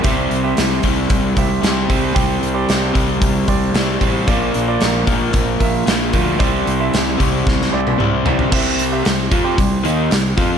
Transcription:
<<
  \new Staff \with { instrumentName = "Grand piano" } { \time 4/4 \key c \mixolydian \tempo 4 = 113 <g' c'' e''>8 r16 <g' c'' e''>4. r16 <g' c'' e''>4~ <g' c'' e''>16 r16 | <g' c'' g''>8 r16 <g' c'' d''>4. r16 <g' c'' d''>4~ <g' c'' d''>16 r16 | <f' bes' d''>8 r16 <f' bes' d''>4. r16 <f' bes' e''>4~ <f' bes' e''>16 r16 | <e' c'' d''>8 r16 <e' c'' e''>4. r16 <e' c'' d''>4~ <e' c'' d''>16 r16 |
<g' c'' e''>8 r16 <g' c'' e''>8. r16 <g' c'' g''>4. r8. | }
  \new Staff \with { instrumentName = "Overdriven electric guitar" } { \clef bass \time 4/4 \key c \mixolydian <c g c'>4. <c g c'>4. <c g c'>4 | <c g c'>4. <c g c'>4. <c g c'>4 | <bes, f bes>4. <bes, f bes>4. <bes, f bes>4 | <c g c'>4. <c g c'>4. <c g c'>4 |
<c g c'>4 <c g>8 <f c' f'>8 <c g>8 <ees bes ees'>8 <c g>8 <f c' f'>8 | }
  \new Staff \with { instrumentName = "Overdriven electric guitar" } { \clef bass \time 4/4 \key c \mixolydian <c g c'>2.~ <c g c'>8 <c g c'>8 | <c g c'>2.~ <c g c'>8 <c g c'>8 | <bes, f bes>2.~ <bes, f bes>8 <bes, f bes>8 | <c g c'>2.~ <c g c'>8 <c g c'>8 |
<c g c'>4 <c g>8 <f c' f'>8 <c g>8 <ees bes ees'>8 <c g>8 <f c' f'>8 | }
  \new Staff \with { instrumentName = "Fingered electric bass" } { \clef bass \time 4/4 \key c \mixolydian c,8 c,8 c,8 c,8 c,8 c,8 c,8 c,8 | c,8 c,8 c,8 c,8 c,8 c,8 c,8 a,,8 | bes,,8 bes,,8 bes,,8 bes,,8 bes,,8 bes,,8 bes,,8 d,8 | c,8 c,8 c,8 c,8 c,8 c,8 c,8 c,8 |
c,4 c,8 f,8 c,8 ees,8 c,8 f,8 | }
  \new DrumStaff \with { instrumentName = "Drums" } \drummode { \time 4/4 <hho bd>8 hho8 <hho sn>8 <hho bd>8 <hho bd>8 <hho bd>8 <hho sn>8 <hho bd>8 | <hho bd>8 hho8 <hho sn>8 <hho bd>8 <hho bd>8 <hho bd>8 <hho sn>8 <hho bd>8 | <hho bd>8 hho8 <hho sn>8 <hho bd>8 <hho bd>8 <hho bd>8 <hho sn>8 <hho bd>8 | <hho bd>8 hho8 <hho sn>8 <hho bd>8 <bd sn>16 sn8 tommh16 toml8 tomfh16 tomfh16 |
<cymc bd>8 hho8 <hho sn>8 <hho bd>8 <hho bd>8 hho8 <hho sn>8 <hho bd>8 | }
>>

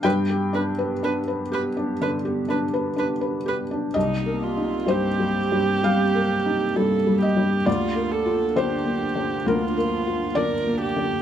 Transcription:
<<
  \new Staff \with { instrumentName = "Viola" } { \time 4/4 \key g \minor \tempo 4 = 64 b'8 b'8 b'8 b'8 b'8 b'8 b'8 b'8 | ees'8 f'8 g'2 a'8 g'8 | f'8 a'8 g'4 f'4 bes'8 g'8 | }
  \new Staff \with { instrumentName = "Felt piano" } { \time 4/4 \key g \minor << { g''2. r4 | ees''4 c''4 f''4. ees''8 | d''4 c''4 bes'4 d''4 | } \\ { <g, d'>16 g'16 d'16 b'16 d'16 b'16 g'16 d'16 d16 g'16 d'16 b'16 d'16 b'16 g'16 d'16 | \tuplet 3/2 { c,8 bes'8 ees'8 g,8 g8 g,8 g8 bes'8 ees'8 g,8 g8 g,8 } | \tuplet 3/2 { d,8 bes'8 f'8 d8 bes8 d8 d,8 bes'8 f'8 d8 bes8 d8 } | } >> }
  \new Staff \with { instrumentName = "Ambient pad" } { \time 4/4 \key g \minor <b d' g'>1 | <bes c' g'>1 | <bes d' f'>1 | }
>>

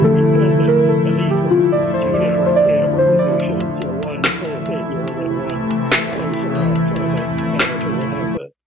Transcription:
<<
  \new Staff \with { instrumentName = "Synth keys" } { \time 4/4 \key d \minor \tempo 4 = 143 a'4. bes'8 a'4 g'8 f'8 | d''8 c''8 d''8. c''16 d''4 c''8 d''8 | r1 | r1 |
r1 | }
  \new Staff \with { instrumentName = "Synth keys" } { \clef bass \time 4/4 \key d \minor <d f a e'>1~ | <d f a e'>1 | r1 | r1 |
r1 | }
  \new Staff \with { instrumentName = "Ambient pad" } { \clef bass \time 4/4 \key d \minor << { <a e'>1~ | <a e'>1 | <a e'>1~ | <a e'>1~ |
<a e'>1 | } \\ { <d f>1~ | <d f>1 | <c e>1~ | <c e>1 |
<d f>1 | } >> }
  \new DrumStaff \with { instrumentName = "Drums" } \drummode { \time 4/4 r4 r4 r4 r4 | r4 r4 r4 r4 | hh8 hh8 hh8 hh8 <hc hh sn>8 hh8 hh4 | hh4 hh8 hh8 <hc hh sn>8 hh8 hh8 hho8 |
hh8 hh8 hh8 hh8 <hc hh sn>8 hh8 hh4 | }
>>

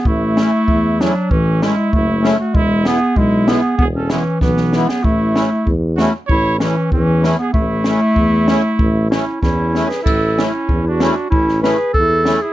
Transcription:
<<
  \new Staff \with { instrumentName = "Trumpet" } { \time 2/4 \key a \major \tempo 4 = 96 e'4. d'8 | cis'8 e'8 e'8. fis'16 | e'8 gis'8 e'8 gis'8 | gis'16 a'16 cis'8 b8. gis'16 |
e'4 r8 fis'8 | cis''8 cis'8 cis'8. gis'16 | e'2~ | e'8 cis'8 cis'8. gis'16 |
\tuplet 3/2 { e'4 cis'8~ cis'8 d'4 } | cis'8 gis'8 e'8. e'16 | }
  \new Staff \with { instrumentName = "Accordion" } { \time 2/4 \key a \major r8 <a cis' e'>8 r8 <a cis' e'>8 | r8 <a cis' e'>8 r8 <a cis' e'>8 | r8 <gis b e'>8 r8 <gis b e'>8 | r8 <gis b e'>8 r8 <gis b e'>8 |
r8 <a cis' e'>8 r8 <a cis' e'>8 | r8 <a cis' e'>8 r8 <a cis' e'>8 | r8 <a cis' e'>8 r8 <a cis' e'>8 | r8 <a cis' e'>8 r8 <a cis' e'>8 |
r8 <a cis' e'>8 r8 <a cis' e'>8 | r8 <a cis' e'>8 r8 <a cis' e'>8 | }
  \new Staff \with { instrumentName = "Clarinet" } { \time 2/4 \key a \major a4. fis8 | e8 gis8 a8. a16 | gis8 b8 gis8 b8 | b16 cis'16 e8 e8. b16 |
a4 r8 a8 | e'8 e8 e8. b16 | a2~ | a8 e'8 e'8. b'16 |
\tuplet 3/2 { a'4 e'8~ e'8 fis'4 } | e'8 b'8 a'8. gis'16 | }
  \new Staff \with { instrumentName = "Tuba" } { \clef bass \time 2/4 \key a \major a,,4 e,4 | a,,4 fis,,4 | e,,4 b,,4 | e,,4 b,,4 |
a,,4 e,4 | a,,4 e,4 | a,,4 e,4 | a,,4 e,4 |
a,,4 e,4 | a,,4 e,4 | }
  \new DrumStaff \with { instrumentName = "Drums" } \drummode { \time 2/4 bd8 sn8 bd8 sn8 | bd8 sn8 bd8 sn8 | bd8 sn8 bd8 sn8 | bd8 sn8 <bd sn>16 sn16 sn16 sn16 |
bd8 sn8 bd8 sn8 | bd8 sn8 bd8 sn8 | bd8 sn8 bd8 sn8 | bd8 sn8 <bd sn>8 sn16 sn16 |
<cymc bd>8 sn8 bd8 sn8 | bd16 sn16 sn8 bd8 sn8 | }
>>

